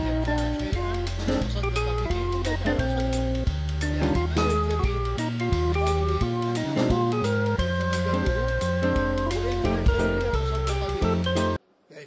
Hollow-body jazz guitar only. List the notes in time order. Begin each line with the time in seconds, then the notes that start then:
1.27 G#3 C4 D4
2.65 G#3 C4 D4
4.01 D#3 G3 C#4 F4
6.76 G#3 C4 D4
8.13 G#3 C4 D4
8.82 G#3 C4 D4
9.63 F3 A3 D#4 G4
9.98 F3 A3 D#4 G4
11.01 F3 A3 D#4 G4
11.35 F3 A3 D#4 G4